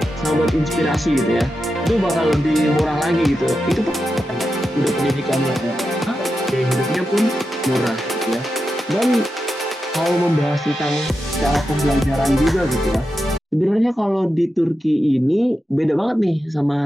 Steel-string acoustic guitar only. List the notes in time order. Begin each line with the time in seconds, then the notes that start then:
0.01 F3 A#3 D4 A#4
0.70 F3 A#3 D4 A#4
1.86 F3 A#3 D4 D5
2.55 F3 A#3 D4 A#4
3.70 G3 C4 F4 A4
4.39 G3 C4 F4 A4
4.62 G3 C4 F4 A4
5.32 G3 C4 F4 A4
5.55 G3 C4 F4 A4
6.24 G3 C4 F4 A4
6.47 G3 C4 F4 A4
7.16 G3 C4 F4 A4
7.39 G3 C4 F4 A4
7.86 G3 C4 F4 A4
8.32 G3 C4 F4 A4
8.78 G3 C4 F4 A4
9.24 G3 C4 F4 A4
9.47 G3 C4 F4 A4
9.70 G3 C4 F4 A4
9.93 G3 C4 F4 A4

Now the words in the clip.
sahabat inspirasi gitu ya. Itu bakal lebih murah lagi gitu. Itu pertama, udah pendidikannya Eropa, ya hidupnya pun murah gitu ya. Dan kalau membahas tentang cara pembelajaran juga gitu ya. Sebenarnya kalau di Turki ini beda banget nih sama